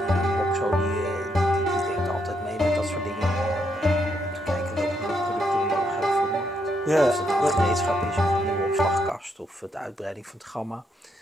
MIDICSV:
0, 0, Header, 1, 4, 480
1, 0, Start_track
1, 0, Tempo, 627615
1, 68, Time_signature, 4, 2, 24, 8
1, 3427, Tempo, 615385
1, 7026, End_track
2, 0, Start_track
2, 0, Title_t, "Sitar"
2, 0, Program_c, 0, 104
2, 62, Note_on_c, 0, 67, 73
2, 112, Note_off_c, 0, 67, 0
2, 116, Note_on_c, 0, 65, 62
2, 168, Note_off_c, 0, 65, 0
2, 177, Note_on_c, 0, 67, 73
2, 567, Note_on_c, 0, 74, 34
2, 766, Note_off_c, 0, 67, 0
2, 784, Note_off_c, 0, 74, 0
2, 798, Note_on_c, 0, 74, 35
2, 1020, Note_off_c, 0, 74, 0
2, 1033, Note_on_c, 0, 67, 91
2, 1268, Note_off_c, 0, 67, 0
2, 1271, Note_on_c, 0, 65, 84
2, 1515, Note_on_c, 0, 74, 35
2, 1738, Note_off_c, 0, 74, 0
2, 1983, Note_on_c, 0, 62, 81
2, 2014, Note_off_c, 0, 65, 0
2, 2239, Note_on_c, 0, 74, 37
2, 2452, Note_off_c, 0, 62, 0
2, 2455, Note_on_c, 0, 58, 76
2, 2459, Note_off_c, 0, 74, 0
2, 2608, Note_off_c, 0, 58, 0
2, 2608, Note_on_c, 0, 60, 76
2, 2719, Note_on_c, 0, 74, 36
2, 2922, Note_off_c, 0, 60, 0
2, 2925, Note_on_c, 0, 62, 85
2, 2937, Note_off_c, 0, 74, 0
2, 3412, Note_off_c, 0, 62, 0
2, 3416, Note_on_c, 0, 60, 71
2, 3647, Note_off_c, 0, 60, 0
2, 3650, Note_on_c, 0, 62, 76
2, 3854, Note_on_c, 0, 67, 61
2, 3856, Note_off_c, 0, 62, 0
2, 3899, Note_off_c, 0, 67, 0
2, 3902, Note_on_c, 0, 65, 80
2, 4140, Note_off_c, 0, 65, 0
2, 4143, Note_on_c, 0, 67, 82
2, 4371, Note_off_c, 0, 67, 0
2, 4374, Note_on_c, 0, 65, 79
2, 4625, Note_off_c, 0, 65, 0
2, 4628, Note_on_c, 0, 67, 86
2, 4881, Note_on_c, 0, 74, 37
2, 5081, Note_off_c, 0, 67, 0
2, 5102, Note_off_c, 0, 74, 0
2, 5135, Note_on_c, 0, 74, 35
2, 5349, Note_off_c, 0, 74, 0
2, 5367, Note_on_c, 0, 65, 93
2, 5585, Note_off_c, 0, 65, 0
2, 5610, Note_on_c, 0, 67, 91
2, 5775, Note_off_c, 0, 67, 0
2, 5784, Note_on_c, 0, 67, 70
2, 5835, Note_off_c, 0, 67, 0
2, 5852, Note_on_c, 0, 65, 86
2, 6078, Note_on_c, 0, 74, 39
2, 6298, Note_off_c, 0, 74, 0
2, 6309, Note_off_c, 0, 65, 0
2, 6312, Note_on_c, 0, 67, 89
2, 6544, Note_on_c, 0, 74, 36
2, 6758, Note_off_c, 0, 67, 0
2, 6769, Note_off_c, 0, 74, 0
2, 6795, Note_on_c, 0, 67, 93
2, 7026, Note_off_c, 0, 67, 0
2, 7026, End_track
3, 0, Start_track
3, 0, Title_t, "Tanpura"
3, 0, Program_c, 1, 104
3, 0, Note_on_c, 1, 38, 54
3, 0, Note_on_c, 1, 43, 53
3, 0, Note_on_c, 1, 50, 53
3, 67, Note_off_c, 1, 43, 0
3, 67, Note_on_c, 1, 43, 54
3, 504, Note_off_c, 1, 50, 0
3, 504, Note_on_c, 1, 50, 57
3, 956, Note_off_c, 1, 50, 0
3, 956, Note_on_c, 1, 50, 57
3, 1413, Note_off_c, 1, 38, 0
3, 1416, Note_on_c, 1, 38, 59
3, 1849, Note_off_c, 1, 43, 0
3, 1849, Note_on_c, 1, 43, 53
3, 2304, Note_off_c, 1, 50, 0
3, 2304, Note_on_c, 1, 50, 60
3, 2755, Note_off_c, 1, 50, 0
3, 2755, Note_on_c, 1, 50, 62
3, 3193, Note_off_c, 1, 38, 0
3, 3196, Note_on_c, 1, 38, 58
3, 3630, Note_off_c, 1, 43, 0
3, 3633, Note_on_c, 1, 43, 60
3, 4092, Note_off_c, 1, 50, 0
3, 4092, Note_on_c, 1, 50, 58
3, 4537, Note_off_c, 1, 50, 0
3, 4537, Note_on_c, 1, 50, 55
3, 4974, Note_off_c, 1, 38, 0
3, 4977, Note_on_c, 1, 38, 61
3, 5425, Note_off_c, 1, 43, 0
3, 5428, Note_on_c, 1, 43, 58
3, 5867, Note_off_c, 1, 50, 0
3, 5867, Note_on_c, 1, 50, 58
3, 6328, Note_off_c, 1, 50, 0
3, 6328, Note_on_c, 1, 50, 61
3, 6769, Note_off_c, 1, 38, 0
3, 6772, Note_on_c, 1, 38, 58
3, 7026, Note_off_c, 1, 38, 0
3, 7026, Note_off_c, 1, 43, 0
3, 7026, Note_off_c, 1, 50, 0
3, 7026, End_track
4, 0, Start_track
4, 0, Title_t, "Tabla"
4, 70, Note_on_c, 9, 63, 95
4, 70, Note_on_c, 9, 64, 82
4, 147, Note_off_c, 9, 63, 0
4, 147, Note_off_c, 9, 64, 0
4, 555, Note_on_c, 9, 60, 73
4, 555, Note_on_c, 9, 64, 63
4, 632, Note_off_c, 9, 60, 0
4, 632, Note_off_c, 9, 64, 0
4, 1032, Note_on_c, 9, 63, 80
4, 1032, Note_on_c, 9, 64, 71
4, 1109, Note_off_c, 9, 63, 0
4, 1109, Note_off_c, 9, 64, 0
4, 1514, Note_on_c, 9, 63, 74
4, 1514, Note_on_c, 9, 64, 67
4, 1590, Note_off_c, 9, 63, 0
4, 1590, Note_off_c, 9, 64, 0
4, 1994, Note_on_c, 9, 63, 74
4, 1994, Note_on_c, 9, 64, 70
4, 2071, Note_off_c, 9, 63, 0
4, 2071, Note_off_c, 9, 64, 0
4, 2470, Note_on_c, 9, 60, 76
4, 2470, Note_on_c, 9, 64, 67
4, 2546, Note_off_c, 9, 60, 0
4, 2546, Note_off_c, 9, 64, 0
4, 2945, Note_on_c, 9, 63, 75
4, 2945, Note_on_c, 9, 64, 70
4, 3021, Note_off_c, 9, 63, 0
4, 3021, Note_off_c, 9, 64, 0
4, 3425, Note_on_c, 9, 63, 76
4, 3425, Note_on_c, 9, 64, 68
4, 3503, Note_off_c, 9, 63, 0
4, 3503, Note_off_c, 9, 64, 0
4, 3901, Note_on_c, 9, 63, 70
4, 3979, Note_off_c, 9, 63, 0
4, 4151, Note_on_c, 9, 60, 54
4, 4229, Note_off_c, 9, 60, 0
4, 4395, Note_on_c, 9, 63, 73
4, 4473, Note_off_c, 9, 63, 0
4, 4631, Note_on_c, 9, 60, 55
4, 4709, Note_off_c, 9, 60, 0
4, 4877, Note_on_c, 9, 63, 75
4, 4955, Note_off_c, 9, 63, 0
4, 5357, Note_on_c, 9, 63, 76
4, 5435, Note_off_c, 9, 63, 0
4, 5839, Note_on_c, 9, 63, 76
4, 5839, Note_on_c, 9, 64, 70
4, 5917, Note_off_c, 9, 63, 0
4, 5917, Note_off_c, 9, 64, 0
4, 6075, Note_on_c, 9, 60, 57
4, 6153, Note_off_c, 9, 60, 0
4, 6195, Note_on_c, 9, 37, 56
4, 6273, Note_off_c, 9, 37, 0
4, 6308, Note_on_c, 9, 60, 68
4, 6308, Note_on_c, 9, 64, 64
4, 6386, Note_off_c, 9, 60, 0
4, 6386, Note_off_c, 9, 64, 0
4, 6789, Note_on_c, 9, 60, 77
4, 6789, Note_on_c, 9, 64, 69
4, 6867, Note_off_c, 9, 60, 0
4, 6867, Note_off_c, 9, 64, 0
4, 7026, End_track
0, 0, End_of_file